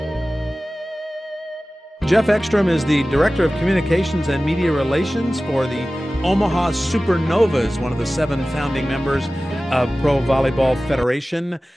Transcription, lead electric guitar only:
Already playing: D#5
2.03 C4 C5
2.40 A#3 A#4
2.76 C4 C5
3.14 C#4 C#5
3.51 D#4 D#5
4.63 C4 C5
5.38 D#4 D#5
6.52 C4 C5
6.90 A#3 A#4
7.25 G#3 G#4
8.01 C#4 C#5
8.39 C4 C5
8.76 C#4 C#5
9.13 D#4 D#5
9.51 F4 F5
10.62 D#4 D#5

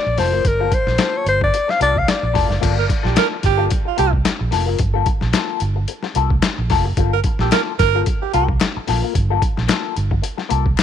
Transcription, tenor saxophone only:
2.79 A#4
3.05 G4
3.18 A#4
3.45 G4
3.87 F4
3.99 G4
7.13 A#4
7.41 G4
7.52 A#4
7.79 A#4
8.22 G4
8.34 F4

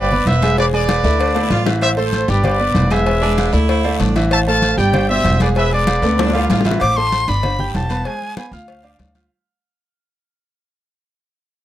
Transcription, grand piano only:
0.12 B3 B4 D5
0.43 G#3 G#4 G#5
0.58 G#3 G#4 G#5
0.73 G#3 G#4 G#5
1.04 A3 A4 D5
1.35 A3 A4 D5
1.66 E3 E4 E5
1.97 A3 A4 C5
2.28 G3 G4 G5
2.60 B3 B4 D5
2.91 G#3 G#4 G#5
3.06 G#3 G#4 G#5
3.22 G#3 G#4 G#5
3.53 A3 A4 D5
3.85 A3 A4 D5
4.16 E3 E4 E5
4.47 A3 A4 C5
4.78 G3 G4 G5
5.10 B2 G4 D5
5.41 G#3 G#4 G#5
5.56 G#3 G#4 G#5
5.72 G#3 G#4 G#5
6.04 A3 A4 D5
6.35 A3 A4 D5
6.65 E3 E4 E5
6.97 A3 A4 A5
7.28 D4 D5 D6
7.59 G4 G5 G6
7.90 B3 B4 B5
8.06 G#3 G#4 G#5
8.37 B3 B4 B5
8.53 F4 F5 F6
8.84 D4 D5 D6
9.15 F4 F5 F6

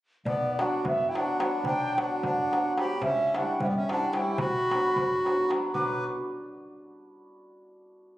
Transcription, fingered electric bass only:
0.25 B1
0.85 F#2
1.64 B1
2.23 F#2
3.01 C#2
3.60 G2
4.38 B1
4.96 F#2
5.74 B1

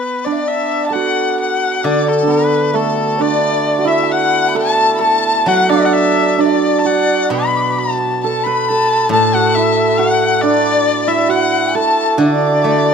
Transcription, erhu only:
Already playing: B4
0.25 D5
0.48 E5
0.86 A5
0.93 F#5
1.40 F#5
1.84 D5
2.09 A4
2.31 B4
2.75 A4
3.21 D5
3.87 E5
4.12 F#5
4.56 A5
5.01 A5
5.48 F#5
5.69 D5
5.85 F#5
5.93 E5
6.40 D5
6.79 A5
6.86 F#5
7.31 B5
7.79 A5
8.24 A5
8.44 B5
8.61 B5
8.69 A5
9.13 A5
9.34 F#5
9.55 E5
9.98 F#5
10.41 D5
11.08 E5
11.30 F#5
11.75 A5
12.20 D5

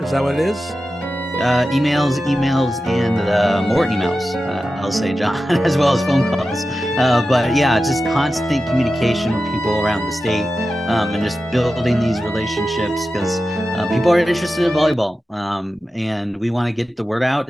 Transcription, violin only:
0.04 F5
1.01 B5
1.93 A5
2.38 G#5
2.84 F#5
5.55 D5
6.51 A5
7.43 G#5
7.90 F#5
8.34 E5
9.31 B5
10.23 A5
10.71 G5
11.17 E5
12.21 B5
13.19 A5
14.24 D5

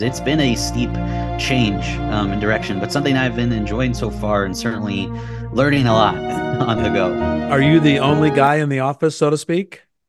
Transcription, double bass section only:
Already playing: A#1
1.44 A#1
2.96 A#1
4.44 A#1
5.89 D#2
6.34 D#2
6.78 D#2
7.21 D#2
7.63 D#2
8.07 D#2

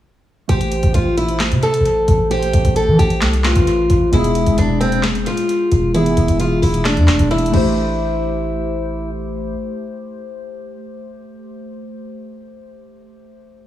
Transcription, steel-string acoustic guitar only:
0.49 G4
0.94 F4
1.17 E4
1.63 A4
2.31 G4
2.76 A4
2.99 G4
3.45 F4
4.13 E4
4.58 D4
4.81 C4
5.27 F4
5.95 E4
6.40 F4
6.62 E4
6.85 D4
7.31 E4
7.54 E4

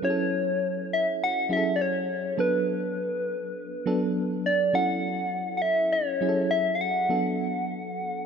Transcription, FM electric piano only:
0.02 F#3 C#4 E4 G#4
0.10 A4
1.49 F#3 C#4 E4 G#4
1.57 A4
2.37 F#3 B3 D4 A4
3.86 F#3 B3 D4 A4
4.73 F#3 C#4 E4 A4
6.21 F#3 C#4 E4 G#4
6.29 A4
7.09 F#3 B3 D4 A4

